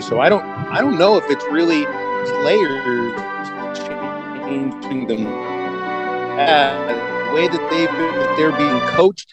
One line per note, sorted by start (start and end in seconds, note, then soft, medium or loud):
0.00 0.23 G2 soft
0.00 0.05 D3 soft
0.00 0.46 G3 soft
0.00 0.25 B3 medium
0.00 0.27 D4 medium
0.00 0.87 D4 soft
0.00 0.26 F#4 medium
0.00 0.30 F#4 medium
0.00 1.08 B4 soft
0.00 0.26 F#5 medium
0.05 0.39 D3 soft
0.25 1.88 G2 soft
0.25 0.35 G2 soft
0.25 1.08 E4 medium
0.25 1.08 G4 medium
0.25 1.09 G4 medium
0.25 1.08 G5 medium
0.25 0.34 G5 soft
0.25 0.34 B5 soft
0.46 0.79 G3 soft
0.66 0.75 G2 medium
0.66 1.00 D3 soft
0.66 0.74 G5 soft
0.66 0.74 B5 soft
0.87 1.21 D4 soft
1.06 1.16 G2 soft
1.06 1.92 D4 medium
1.06 1.29 A4 medium
1.06 1.42 B4 soft
1.06 1.15 G5 soft
1.06 1.28 A5 medium
1.06 1.15 B5 soft
1.11 1.32 A4 medium
1.28 1.62 D4 soft
1.28 1.50 B4 medium
1.28 1.52 B4 medium
1.28 1.49 B5 medium
1.49 1.58 G2 medium
1.49 1.83 G3 soft
1.49 1.71 A4 medium
1.49 1.73 A4 medium
1.49 1.71 A4 medium
1.49 1.57 G5 soft
1.49 1.70 A5 medium
1.49 1.57 B5 soft
1.70 2.04 D3 soft
1.70 1.94 C5 medium
1.70 1.92 C5 medium
1.70 1.93 C5 medium
1.70 1.91 C6 medium
1.90 3.54 G2 soft
1.90 2.00 G2 medium
1.90 2.34 B3 medium
1.90 3.14 B4 medium
1.90 3.18 B4 medium
1.90 3.15 B4 medium
1.90 1.99 G5 medium
1.90 3.13 B5 medium
1.90 1.99 B5 medium
2.13 2.46 G3 soft
2.33 2.42 G2 medium
2.33 2.67 D3 soft
2.33 2.75 A3 medium
2.33 2.41 G5 soft
2.33 2.41 B5 soft
2.54 2.88 D4 soft
2.75 2.84 G2 medium
2.75 3.58 G3 medium
2.75 3.08 B4 soft
2.75 2.83 G5 soft
2.75 2.83 B5 soft
2.97 3.30 D4 soft
3.16 3.24 G2 medium
3.16 3.50 G3 soft
3.16 3.58 G4 medium
3.16 3.60 G4 medium
3.16 3.58 G4 medium
3.16 3.24 G5 soft
3.16 3.57 G5 medium
3.16 3.24 B5 soft
3.38 3.71 D3 soft
3.57 3.66 G2 medium
3.57 5.20 G2 soft
3.57 3.99 B3 medium
3.57 4.83 D4 medium
3.57 4.83 D5 medium
3.57 3.66 G5 medium
3.57 3.67 B5 medium
3.79 4.13 G3 soft
4.00 4.08 G2 medium
4.00 4.34 D3 soft
4.00 4.42 A3 medium
4.00 4.08 G5 medium
4.00 4.08 B5 soft
4.21 4.54 D4 soft
4.41 4.50 G2 medium
4.41 4.83 B3 medium
4.41 4.75 B4 soft
4.41 4.50 G5 medium
4.41 4.50 B5 medium
4.62 4.95 D4 soft
4.83 4.91 G2 medium
4.83 5.16 G3 soft
4.83 5.24 C4 medium
4.83 4.91 G5 medium
4.83 4.91 B5 medium
5.03 5.24 D3 soft
5.23 5.97 B1 medium
5.23 6.84 B1 medium
5.23 5.65 D4 medium
5.23 6.43 F#4 medium
5.23 6.49 F#4 medium
5.23 6.44 F#4 medium
5.23 5.43 B4 medium
5.23 6.43 F#5 medium
5.23 5.43 F#5 medium
5.45 5.78 F#2 soft
5.45 5.66 D5 soft
5.45 5.65 B5 medium
5.65 5.98 F#3 soft
5.65 6.07 A3 medium
5.65 5.86 B4 soft
5.65 5.86 F#5 soft
5.86 6.19 D4 soft
5.86 6.07 D5 medium
5.86 6.07 B5 soft
6.06 6.79 B1 medium
6.06 6.88 B3 medium
6.06 6.40 B4 medium
6.06 6.26 B4 soft
6.06 6.26 F#5 soft
6.27 6.60 D4 soft
6.27 6.48 D5 soft
6.27 6.48 B5 soft
6.47 6.80 F#3 soft
6.47 6.89 A4 medium
6.47 6.87 A4 medium
6.47 6.88 A4 medium
6.47 6.68 B4 medium
6.47 6.68 F#5 soft
6.47 6.88 A5 medium
6.68 7.00 F#2 soft
6.68 6.88 D5 medium
6.68 6.88 B5 medium
6.87 8.47 B1 soft
6.87 7.59 B1 medium
6.87 8.51 D4 medium
6.87 7.50 B4 medium
6.87 7.48 B4 medium
6.87 7.49 B4 medium
6.87 7.07 B4 medium
6.87 7.08 F#5 medium
6.87 7.49 B5 medium
7.08 7.40 F#3 soft
7.08 7.29 D5 soft
7.08 7.29 B5 medium
7.28 7.61 F#2 soft
7.28 7.49 B4 medium
7.28 7.49 F#5 medium
7.48 7.81 D4 soft
7.48 7.71 A4 medium
7.48 7.69 A4 medium
7.48 7.70 A4 medium
7.48 7.70 D5 soft
7.48 7.69 A5 medium
7.48 7.69 B5 medium
7.68 8.41 B1 medium
7.68 8.01 B4 soft
7.68 7.88 B4 medium
7.68 7.89 C5 medium
7.68 7.92 C5 medium
7.68 7.88 F#5 medium
7.68 7.89 C6 medium
7.88 8.22 D4 soft
7.88 8.09 B4 medium
7.88 8.12 B4 medium
7.88 8.11 B4 medium
7.88 8.10 D5 medium
7.88 8.09 B5 medium
7.88 8.10 B5 medium
8.10 8.43 F#3 soft
8.10 8.31 B4 soft
8.10 8.51 C5 medium
8.10 8.52 C5 medium
8.10 8.51 C5 medium
8.10 8.31 F#5 medium
8.10 8.51 C6 medium
8.30 8.63 F#2 soft
8.30 8.51 D5 medium
8.30 8.51 B5 medium
8.51 9.01 B1 medium
8.51 9.01 B3 medium
8.51 8.70 B4 medium
8.51 9.01 D5 medium
8.51 9.01 D5 loud
8.51 9.01 D5 medium
8.51 8.70 F#5 medium
8.51 9.01 D6 medium
8.72 9.01 F#3 soft
8.72 8.92 D5 medium
8.72 8.92 B5 medium
8.91 9.01 F#2 soft
8.91 9.01 B4 medium
8.91 9.01 F#5 medium